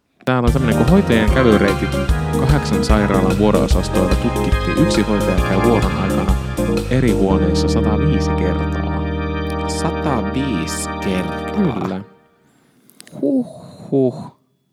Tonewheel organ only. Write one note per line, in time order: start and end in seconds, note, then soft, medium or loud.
0.47 1.24 F3 soft
0.47 0.72 G3 soft
0.47 0.63 D4 soft
0.64 0.72 D4 medium
0.73 1.25 G3 medium
0.73 1.26 A#3 medium
0.73 1.31 D#4 medium
1.29 1.58 C#3 medium
1.29 1.58 F3 soft
1.29 1.58 G3 soft
1.29 1.58 C4 medium
1.29 2.06 F4 medium
1.29 2.06 G4 medium
1.29 1.66 C#5 loud
1.67 1.90 C5 medium
1.91 1.99 C5 medium
2.08 2.70 G#3 soft
2.08 2.71 A#3 soft
2.08 3.27 B3 medium
2.08 3.26 G#4 medium
2.90 3.19 G#3 soft
2.90 3.20 A#3 soft
2.90 3.20 E4 medium
3.70 3.99 G3 soft
3.70 3.94 G#3 soft
3.70 3.94 D#4 soft
3.95 4.73 G#3 medium
3.95 4.74 C4 medium
3.95 4.54 D#4 medium
4.53 4.77 G#4 medium
4.53 4.75 C5 medium
4.53 4.78 D#5 loud
4.76 5.34 D#4 medium
4.76 5.34 G#4 medium
4.76 5.33 C5 medium
5.36 6.06 G#3 soft
5.36 6.06 C4 soft
5.36 6.06 D4 medium
5.36 6.74 F4 medium
5.36 6.74 G#4 medium
5.36 6.73 D5 medium
6.08 6.26 G#3 soft
6.08 6.26 C4 soft
6.08 6.27 D4 soft
7.30 11.71 D#3 medium
7.30 11.70 A#3 soft
7.30 11.71 G4 medium
7.30 11.71 D5 medium